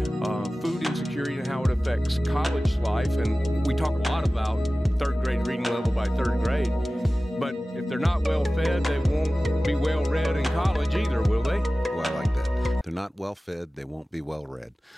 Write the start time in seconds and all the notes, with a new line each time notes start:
Already playing: B2 D#3 F#3 A#3 F#4 D#5 B6
0.05 closed hi-hat
0.25 closed hi-hat
0.45 closed hi-hat
0.65 open hi-hat
0.85 clap, closed hi-hat
1.05 closed hi-hat
1.25 closed hi-hat
1.45 closed hi-hat
1.65 C#2 E3 C#4 E4 G#4 D#5, kick, closed hi-hat
1.85 closed hi-hat
2.05 closed hi-hat
2.25 closed hi-hat
2.45 clap, closed hi-hat
2.65 C#2, kick, closed hi-hat
2.85 closed hi-hat
3.05 C#2, closed hi-hat
3.25 C#2, closed hi-hat
3.45 closed hi-hat
3.65 closed hi-hat
3.85 closed hi-hat
4.05 clap, closed hi-hat
4.25 C#2, kick, closed hi-hat
4.45 closed hi-hat
4.65 closed hi-hat
4.85 B1 F#3 A#3 B3 A#4 D#5, kick, closed hi-hat
5.05 closed hi-hat
5.25 closed hi-hat
5.45 closed hi-hat
5.65 clap, closed hi-hat
5.85 B1, kick, closed hi-hat
6.05 closed hi-hat
6.25 B1, closed hi-hat
6.45 B1, closed hi-hat
6.65 closed hi-hat
6.85 closed hi-hat
7.05 B1, kick, open hi-hat
8.05 C#2 E3 C#4 E4 G#4 B4 D#5 B5, kick, closed hi-hat
8.25 C#5, closed hi-hat
8.45 G#4, closed hi-hat
8.65 A#4, cross-stick, closed hi-hat
8.85 B4, clap, closed hi-hat
9.05 C#2, kick, closed hi-hat
9.25 closed hi-hat
9.45 C#2 A#4, closed hi-hat
9.65 C#2 B4, closed hi-hat
9.85 closed hi-hat
10.05 closed hi-hat
10.25 C#5, cross-stick, closed hi-hat
10.45 clap, closed hi-hat
10.65 C#2, kick, closed hi-hat
10.75 cross-stick
10.85 closed hi-hat
10.95 cross-stick
11.05 closed hi-hat
11.25 B1 F#3 B3 B4 D#5 A#5, kick, closed hi-hat
11.45 D#5, closed hi-hat
11.65 A#4, closed hi-hat
11.85 B4, cross-stick, closed hi-hat
12.05 C#5, clap, closed hi-hat
12.25 B1, kick, closed hi-hat
12.45 closed hi-hat
12.65 B1 B4, closed hi-hat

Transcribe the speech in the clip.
uh, food insecurity and how it affects college life, and we talk a lot about third grade reading level by third grade. But if they're not well fed, they won't be well read in college either, will they? Oh, I like that. If they're not well fed, they won't be well read.